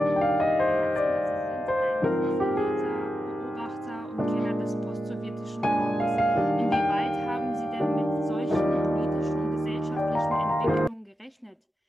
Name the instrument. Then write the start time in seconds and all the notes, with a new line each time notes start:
upright piano
Already playing: D#3 G3 D4 D5
0.16 G5
0.21 F5
0.40 D#5
0.59 C5
0.96 D5
1.68 C5
2.02 G#2 F3 C4 A#4
2.40 G4
2.57 G#4
4.18 A#2 G#3 D4
5.63 A#2 G#3 D4 G#5
6.00 F5
6.18 F5
6.35 D#3 G3 D4
6.72 G5
7.80 D#3 G3 D4
8.49 D#2 D#3 F#3 D#4 F4
8.55 G3 D5
9.96 D5 G5
10.15 F5 A#5
10.31 G5 C6
10.49 F5 A#5
10.64 G#1 G#2 A#3 F4 G#4
10.69 C5